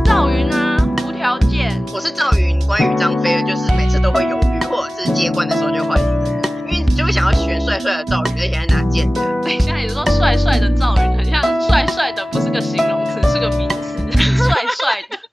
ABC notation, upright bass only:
X:1
M:4/4
L:1/16
Q:"Swing 16ths" 1/4=66
K:Bm
V:1 name="Upright bass" clef=bass
C,,2 z C,, z2 B,,,2 z2 C,,2 z4 | B,,,2 z A,,, z6 B,,,2 z D,, =C,,2 | C,,2 z B,,,3 B,,,2 z2 G,,,2 F,,,2 ^A,,,2 | B,,,2 z A,,, z6 B,,,2 z D,, =C,,2 |]